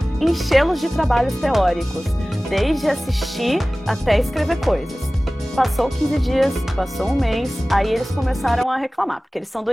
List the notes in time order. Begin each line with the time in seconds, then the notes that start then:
Already playing: B4 A5 D#6
0.00 B1 F#3 B3 C#4 D#4 A4, kick, closed hi-hat, tambourine, shaker
0.14 muted clean electric guitar stroke, closed hi-hat, tambourine, high conga
0.27 D#2, cross-stick, open hi-hat, tambourine, shaker
0.40 A1 D#4 F#4 A4 B4, closed hi-hat, shaker
0.52 kick, clap, closed hi-hat, tambourine, shaker
0.66 tambourine
0.78 open hi-hat, tambourine, high conga, shaker
0.91 B1, muted clean electric guitar stroke, closed hi-hat, tambourine, shaker
1.03 B1, kick, closed hi-hat, tambourine, shaker
1.17 D#4 F#4 A4 B4, cross-stick, closed hi-hat
1.29 F#3 B3 C#4 D#4 A4, open hi-hat, tambourine, shaker
1.42 B1, closed hi-hat, tambourine, high conga, low conga, shaker
1.55 D#4 F#4 A4 B4, kick, clap, closed hi-hat, tambourine, shaker
1.68 cross-stick, closed hi-hat, tambourine
1.80 B1, open hi-hat, tambourine, shaker
1.94 F#2, tambourine, low conga, shaker
2.06 E2 E3 F#3 B3 G#4 D#5, muted clean electric guitar stroke, kick, closed hi-hat, tambourine, shaker
2.19 muted clean electric guitar stroke, closed hi-hat, tambourine, high conga
2.32 G#2, cross-stick, open hi-hat, tambourine, shaker
2.45 B1 D#4 E4 G#4 B4, closed hi-hat, tambourine, shaker
2.57 kick, clap, closed hi-hat, tambourine, shaker
2.71 tambourine
2.83 E2, open hi-hat, tambourine, high conga, shaker
2.96 E2, muted clean electric guitar stroke, closed hi-hat, tambourine, shaker
3.09 kick, closed hi-hat, tambourine, shaker
3.22 D#4 E4 G#4 B4, cross-stick, clap, closed hi-hat, tambourine
3.34 E3 F#3 B3 G#4 D#5, open hi-hat, tambourine, shaker
3.48 closed hi-hat, tambourine, high conga, low conga, shaker
3.60 D#4 E4 G#4 B4, kick, clap, closed hi-hat, tambourine, shaker
3.73 cross-stick, closed hi-hat, tambourine
3.86 G#2, open hi-hat, tambourine, shaker
3.99 E1, closed hi-hat, tambourine, low conga, shaker
4.11 C#2 E3 B3 C#4 G#4 B4 D#5 C#6, muted clean electric guitar stroke, kick, closed hi-hat, tambourine, shaker
4.25 muted clean electric guitar stroke, closed hi-hat, tambourine, high conga
4.37 E2, cross-stick, open hi-hat, tambourine, shaker
4.51 B1 C#4 E4 G#4 B4, closed hi-hat, tambourine, shaker
4.63 kick, clap, closed hi-hat, tambourine, shaker
4.77 tambourine
4.89 open hi-hat, tambourine, high conga, shaker
5.02 C#2, muted clean electric guitar stroke, closed hi-hat, tambourine, shaker
5.14 C#2, kick, closed hi-hat, tambourine, shaker
5.27 C#4 E4 G#4 B4, cross-stick, closed hi-hat
5.39 E3 B3 C#4 G#4 D#5, open hi-hat, tambourine, shaker
5.52 C#2, closed hi-hat, tambourine, high conga, low conga, shaker
5.65 C#4 E4 G#4 B4, kick, clap, closed hi-hat, tambourine, shaker
5.79 cross-stick, closed hi-hat, tambourine
5.91 C#2, open hi-hat, tambourine, shaker
6.05 G#2, tambourine, low conga, shaker
6.16 C#2 F3 B3 C#4 D#4 G#4 F5, muted clean electric guitar stroke, kick, closed hi-hat, tambourine, shaker
6.30 muted clean electric guitar stroke, closed hi-hat, tambourine, high conga
6.42 F2, cross-stick, open hi-hat, tambourine, shaker
6.55 B1 C#4 F4 G#4 B4, closed hi-hat, tambourine, shaker
6.68 kick, clap, closed hi-hat, tambourine, shaker
6.82 tambourine
6.94 C#2, open hi-hat, tambourine, high conga, shaker
7.07 C#2, muted clean electric guitar stroke, closed hi-hat, tambourine, shaker
7.19 C#2, kick, closed hi-hat, tambourine, shaker
7.33 C#4 F4 G#4 B4, cross-stick, clap, closed hi-hat
7.44 F3 B3 C#4 D#4 G#4, open hi-hat, tambourine, shaker
7.58 C#2, closed hi-hat, tambourine, high conga, low conga, shaker
7.70 C#4 F4 G#4 B4, kick, clap, closed hi-hat, tambourine, shaker
7.84 cross-stick, closed hi-hat, tambourine
7.96 B1 D#4 F#4 A4 B4 A5 D#6, open hi-hat, tambourine, shaker
8.09 F#2, closed hi-hat, tambourine, low conga, shaker
8.21 B1 F#3 B3 C#4 D#4 A4, kick, closed hi-hat, tambourine, shaker
8.34 muted clean electric guitar stroke, closed hi-hat, tambourine, high conga
8.47 D#2, cross-stick, open hi-hat, tambourine, shaker